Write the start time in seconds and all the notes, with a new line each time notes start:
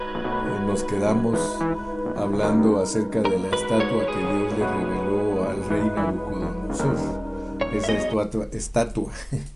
Already playing: G#3 D#4 F#4 B4
0.15 A#1
0.23 B1 A3 D#4 F#4 A#4
0.32 B4
0.96 F#1
1.06 F#1
1.32 E2 G#3 D#4 E4 B4
1.61 E3
2.05 A#1
2.15 B1
2.33 C#2
2.41 D#2 G3 C#4 D#4 A#4
3.15 A#1
3.24 A#1 A#4
3.50 G#1 G#3 D#4 F#4 B4
3.79 G#2 C#5
4.06 G#1 G#4
4.24 G#1
4.51 A#1
4.59 B1 A3 D#4 F#4 B4
5.33 F#1
5.43 F#1
5.68 E2 G#3 D#4 E4 B4
5.97 E3
6.24 E2
6.42 E2
6.69 C#2
6.78 D#2 G3 C#4 D#4 A#4
7.52 A#1
7.61 A#1 C#5
7.84 F#3 B3 E5
7.88 G#1 D#4 G#4 D#5